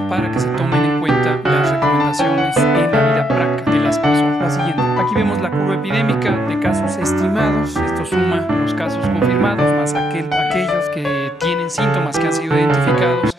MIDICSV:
0, 0, Header, 1, 2, 480
1, 0, Start_track
1, 0, Tempo, 733496
1, 471, Time_signature, 6, 3, 24, 8
1, 2395, Tempo, 743494
1, 5275, Tempo, 730816
1, 8679, End_track
2, 0, Start_track
2, 0, Title_t, "Grand piano"
2, 0, Program_c, 0, 0
2, 0, Note_on_c, 0, 43, 59
2, 0, Note_on_c, 0, 62, 62
2, 0, Note_on_c, 0, 79, 75
2, 107, Note_off_c, 0, 43, 0
2, 117, Note_on_c, 0, 45, 64
2, 231, Note_off_c, 0, 45, 0
2, 235, Note_on_c, 0, 47, 68
2, 349, Note_off_c, 0, 47, 0
2, 354, Note_on_c, 0, 48, 63
2, 452, Note_off_c, 0, 79, 0
2, 453, Note_off_c, 0, 62, 0
2, 469, Note_off_c, 0, 48, 0
2, 470, Note_on_c, 0, 62, 86
2, 470, Note_on_c, 0, 81, 71
2, 471, Note_on_c, 0, 50, 69
2, 619, Note_off_c, 0, 62, 0
2, 620, Note_off_c, 0, 50, 0
2, 710, Note_on_c, 0, 47, 69
2, 710, Note_on_c, 0, 67, 86
2, 859, Note_off_c, 0, 47, 0
2, 859, Note_off_c, 0, 67, 0
2, 951, Note_on_c, 0, 49, 73
2, 951, Note_on_c, 0, 66, 85
2, 1068, Note_off_c, 0, 66, 0
2, 1070, Note_on_c, 0, 64, 82
2, 1100, Note_off_c, 0, 49, 0
2, 1170, Note_off_c, 0, 81, 0
2, 1187, Note_off_c, 0, 64, 0
2, 1190, Note_on_c, 0, 62, 84
2, 1191, Note_on_c, 0, 50, 71
2, 1191, Note_on_c, 0, 83, 73
2, 1308, Note_off_c, 0, 83, 0
2, 1309, Note_on_c, 0, 81, 72
2, 1339, Note_off_c, 0, 62, 0
2, 1340, Note_off_c, 0, 50, 0
2, 1427, Note_off_c, 0, 81, 0
2, 1434, Note_on_c, 0, 52, 68
2, 1434, Note_on_c, 0, 61, 84
2, 1435, Note_on_c, 0, 79, 72
2, 1550, Note_off_c, 0, 79, 0
2, 1555, Note_on_c, 0, 78, 74
2, 1582, Note_off_c, 0, 52, 0
2, 1583, Note_off_c, 0, 61, 0
2, 1670, Note_off_c, 0, 78, 0
2, 1677, Note_on_c, 0, 50, 73
2, 1677, Note_on_c, 0, 59, 84
2, 1677, Note_on_c, 0, 76, 69
2, 1792, Note_off_c, 0, 76, 0
2, 1798, Note_on_c, 0, 74, 71
2, 1825, Note_off_c, 0, 50, 0
2, 1825, Note_off_c, 0, 59, 0
2, 1912, Note_off_c, 0, 74, 0
2, 1917, Note_on_c, 0, 49, 75
2, 1917, Note_on_c, 0, 76, 72
2, 1918, Note_on_c, 0, 57, 87
2, 2065, Note_off_c, 0, 49, 0
2, 2066, Note_off_c, 0, 57, 0
2, 2158, Note_on_c, 0, 47, 69
2, 2158, Note_on_c, 0, 61, 85
2, 2307, Note_off_c, 0, 47, 0
2, 2307, Note_off_c, 0, 61, 0
2, 2399, Note_on_c, 0, 45, 67
2, 2399, Note_on_c, 0, 62, 84
2, 2514, Note_off_c, 0, 62, 0
2, 2520, Note_on_c, 0, 64, 82
2, 2547, Note_off_c, 0, 45, 0
2, 2618, Note_off_c, 0, 76, 0
2, 2635, Note_off_c, 0, 64, 0
2, 2637, Note_on_c, 0, 50, 66
2, 2637, Note_on_c, 0, 78, 70
2, 2638, Note_on_c, 0, 62, 78
2, 2786, Note_off_c, 0, 50, 0
2, 2875, Note_on_c, 0, 49, 64
2, 2987, Note_off_c, 0, 78, 0
2, 2997, Note_on_c, 0, 79, 69
2, 3026, Note_off_c, 0, 49, 0
2, 3115, Note_off_c, 0, 79, 0
2, 3117, Note_on_c, 0, 47, 67
2, 3118, Note_on_c, 0, 81, 69
2, 3236, Note_off_c, 0, 81, 0
2, 3237, Note_on_c, 0, 83, 67
2, 3268, Note_off_c, 0, 47, 0
2, 3340, Note_off_c, 0, 62, 0
2, 3356, Note_off_c, 0, 83, 0
2, 3360, Note_on_c, 0, 59, 57
2, 3361, Note_on_c, 0, 43, 63
2, 3511, Note_off_c, 0, 43, 0
2, 3598, Note_on_c, 0, 50, 66
2, 3749, Note_off_c, 0, 50, 0
2, 3843, Note_on_c, 0, 49, 68
2, 3959, Note_off_c, 0, 49, 0
2, 3965, Note_on_c, 0, 47, 65
2, 4060, Note_off_c, 0, 59, 0
2, 4080, Note_off_c, 0, 47, 0
2, 4084, Note_on_c, 0, 61, 55
2, 4085, Note_on_c, 0, 45, 65
2, 4199, Note_off_c, 0, 61, 0
2, 4206, Note_on_c, 0, 62, 58
2, 4232, Note_off_c, 0, 45, 0
2, 4319, Note_off_c, 0, 62, 0
2, 4323, Note_on_c, 0, 43, 61
2, 4324, Note_on_c, 0, 64, 58
2, 4438, Note_off_c, 0, 64, 0
2, 4441, Note_on_c, 0, 61, 58
2, 4470, Note_off_c, 0, 43, 0
2, 4557, Note_off_c, 0, 61, 0
2, 4561, Note_on_c, 0, 42, 69
2, 4561, Note_on_c, 0, 62, 61
2, 4676, Note_off_c, 0, 62, 0
2, 4682, Note_on_c, 0, 64, 58
2, 4709, Note_off_c, 0, 42, 0
2, 4797, Note_off_c, 0, 64, 0
2, 4797, Note_on_c, 0, 62, 70
2, 4799, Note_on_c, 0, 38, 59
2, 4946, Note_off_c, 0, 62, 0
2, 4947, Note_off_c, 0, 38, 0
2, 5039, Note_on_c, 0, 67, 69
2, 5040, Note_on_c, 0, 40, 61
2, 5186, Note_off_c, 0, 67, 0
2, 5187, Note_off_c, 0, 40, 0
2, 5274, Note_on_c, 0, 66, 73
2, 5275, Note_on_c, 0, 42, 58
2, 5392, Note_off_c, 0, 66, 0
2, 5397, Note_on_c, 0, 64, 64
2, 5424, Note_off_c, 0, 42, 0
2, 5514, Note_off_c, 0, 64, 0
2, 5518, Note_on_c, 0, 45, 60
2, 5518, Note_on_c, 0, 62, 66
2, 5667, Note_off_c, 0, 62, 0
2, 5756, Note_on_c, 0, 61, 68
2, 5868, Note_off_c, 0, 45, 0
2, 5875, Note_on_c, 0, 43, 67
2, 5906, Note_off_c, 0, 61, 0
2, 5993, Note_off_c, 0, 43, 0
2, 5995, Note_on_c, 0, 47, 65
2, 5995, Note_on_c, 0, 59, 72
2, 6113, Note_off_c, 0, 47, 0
2, 6118, Note_on_c, 0, 45, 64
2, 6145, Note_off_c, 0, 59, 0
2, 6234, Note_off_c, 0, 45, 0
2, 6236, Note_on_c, 0, 50, 70
2, 6238, Note_on_c, 0, 74, 75
2, 6386, Note_off_c, 0, 74, 0
2, 6477, Note_on_c, 0, 79, 78
2, 6626, Note_off_c, 0, 79, 0
2, 6716, Note_on_c, 0, 78, 79
2, 6833, Note_off_c, 0, 78, 0
2, 6840, Note_on_c, 0, 76, 75
2, 6955, Note_off_c, 0, 76, 0
2, 6959, Note_on_c, 0, 74, 75
2, 7106, Note_off_c, 0, 74, 0
2, 7198, Note_on_c, 0, 73, 77
2, 7345, Note_off_c, 0, 73, 0
2, 7437, Note_on_c, 0, 71, 75
2, 7584, Note_off_c, 0, 71, 0
2, 7645, Note_off_c, 0, 50, 0
2, 7677, Note_on_c, 0, 49, 80
2, 7678, Note_on_c, 0, 69, 69
2, 7825, Note_off_c, 0, 49, 0
2, 7826, Note_off_c, 0, 69, 0
2, 7917, Note_on_c, 0, 67, 73
2, 7918, Note_on_c, 0, 52, 81
2, 8066, Note_off_c, 0, 52, 0
2, 8066, Note_off_c, 0, 67, 0
2, 8155, Note_on_c, 0, 50, 84
2, 8155, Note_on_c, 0, 69, 71
2, 8272, Note_off_c, 0, 50, 0
2, 8280, Note_on_c, 0, 49, 82
2, 8304, Note_off_c, 0, 69, 0
2, 8394, Note_off_c, 0, 49, 0
2, 8396, Note_on_c, 0, 47, 80
2, 8396, Note_on_c, 0, 71, 72
2, 8440, Note_off_c, 0, 71, 0
2, 8443, Note_on_c, 0, 73, 60
2, 8487, Note_off_c, 0, 73, 0
2, 8488, Note_on_c, 0, 71, 72
2, 8544, Note_off_c, 0, 47, 0
2, 8633, Note_on_c, 0, 45, 82
2, 8679, Note_off_c, 0, 45, 0
2, 8679, Note_off_c, 0, 71, 0
2, 8679, End_track
0, 0, End_of_file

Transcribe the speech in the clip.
para que se tomen en cuenta las recomendaciones en la vida práctica de las personas. La siguiente. Aquí vemos la curva epidémica de casos estimados. Esto suma los casos confirmados más aquel, aquellos que tienen síntomas que han sido identificados,